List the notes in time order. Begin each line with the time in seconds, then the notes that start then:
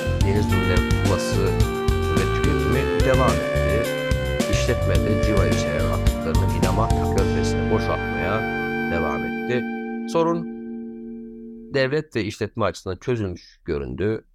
Already playing: D#3 A3 C4 D#4 F4 G4 C5
0.06 F1
0.20 G1 F3 A3 A#3 D4 F4 G4 A5, kick, tambourine, crash
0.27 A#3
0.35 F1, closed hi-hat
0.48 G1 A#4, closed hi-hat, tambourine
0.63 closed hi-hat
0.77 kick, closed hi-hat, tambourine
0.91 G1, kick, snare, closed hi-hat
1.05 C5, snare, tambourine
1.19 closed hi-hat
1.32 A1 A4, closed hi-hat, tambourine
1.46 closed hi-hat
1.60 G4, kick, closed hi-hat, tambourine
1.74 closed hi-hat
1.88 F1 G4, kick, closed hi-hat, tambourine
2.02 snare, closed hi-hat
2.16 A1, snare, tambourine
2.43 D2 D3 C4 D4 D#4 F#4 A4, kick, tambourine, crash
2.51 F#4
2.59 closed hi-hat
2.72 A4, closed hi-hat, tambourine
3.00 C5, kick, closed hi-hat, tambourine
3.14 D2, kick, snare, closed hi-hat
3.28 D5, snare, tambourine
3.42 closed hi-hat
3.55 D2, closed hi-hat, tambourine
3.69 closed hi-hat
3.84 C5, closed hi-hat, tambourine
3.98 closed hi-hat
4.11 C2, kick, closed hi-hat, tambourine
4.25 closed hi-hat
4.40 D5, snare, tambourine
4.53 C2, kick, closed hi-hat
4.67 D#1 D5, closed hi-hat, tambourine
4.81 F#1, closed hi-hat
4.94 G1 D3 G3 A#3 D4 F4 A4, kick, closed hi-hat, tambourine
5.10 closed hi-hat
5.23 kick, closed hi-hat
5.37 G1, kick, snare, closed hi-hat
5.51 snare, tambourine
5.66 closed hi-hat
5.78 G1, closed hi-hat, tambourine
5.93 closed hi-hat
6.07 kick, closed hi-hat
6.21 closed hi-hat
6.34 G1 A#5, kick, closed hi-hat, tambourine
6.49 snare, closed hi-hat
6.62 A1 G5, snare, tambourine
6.76 F5
6.90 F1 A#3 D4 F4 A4 G5, kick, open hi-hat, tambourine
7.05 closed hi-hat
7.16 G1 D3 G3 A#3 D4 F4 G5, kick, crash, tambourine
7.21 A4